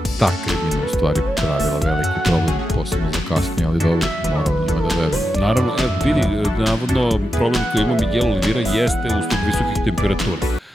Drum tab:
CC |x-------|--------|--------|--------|
HH |xxxxxxxo|xxxxxxxo|xxxxxxxo|xxxxxxxx|
CP |--x---x-|--x---x-|--x---x-|--x---x-|
SD |--o---o-|--o---o-|--o---o-|--o---o-|
BD |o---oo--|o--ooo-o|o---oo--|o--ooo-o|

CC |--------|--------|
HH |xxxxxxxo|xxxxxxxo|
CP |--x---x-|--x---x-|
SD |--o---o-|--o---o-|
BD |o---oo--|o--ooo-o|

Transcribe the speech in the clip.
ta krivina u stvari pravila veliki problem, posebno za kasnije, ali dobro, moramo njima da verujemo. Naravno, e, vidi, da. navodno problem koji ima Miguel Oliveira jeste usled visokih temperatura.